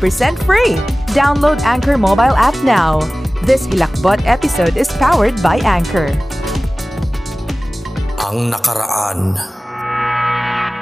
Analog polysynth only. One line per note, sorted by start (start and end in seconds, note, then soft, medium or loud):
0.00 0.38 E4 medium
0.00 0.38 F#4 medium
0.00 0.38 A4 medium
0.00 0.39 C#5 medium
0.41 0.74 D4 medium
0.41 0.74 F#4 medium
0.41 0.74 G4 medium
0.41 0.74 A4 loud
0.76 2.04 D4 loud
0.76 2.04 G4 loud
0.76 2.04 F#5 medium
2.06 2.27 D4 medium
2.06 2.27 F#4 medium
2.06 2.27 G4 medium
2.06 2.27 B4 medium
2.30 2.63 D4 medium
2.30 2.63 F#4 medium
2.30 2.63 A4 medium
2.30 2.63 C#6 loud
2.65 4.16 D4 medium
2.65 4.16 F#4 medium
2.65 4.16 A4 medium
2.65 4.17 C#6 medium
4.18 4.52 D4 medium
4.18 4.52 F#4 medium
4.18 4.52 G4 medium
4.18 4.52 A4 loud
4.54 5.82 D4 loud
4.54 5.82 G4 loud
4.54 5.82 D5 loud
4.54 5.82 F#5 medium
5.84 6.05 D4 medium
5.84 6.05 F#4 medium
5.84 6.05 G4 medium
5.84 6.05 B4 medium
6.07 6.41 E4 medium
6.07 6.41 F#4 medium
6.07 6.41 A4 medium
6.07 6.41 C#5 loud
6.43 7.94 E4 medium
6.43 7.94 F#4 medium
6.43 7.94 A4 medium
6.43 7.94 C#5 medium
7.97 8.24 D4 medium
7.97 8.24 F#4 medium
7.97 8.24 G4 medium
7.97 8.24 A4 loud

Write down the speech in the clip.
free. Download Anchor mobile app now. This Hilakbot episode is powered by Anchor. Ang nakaraan.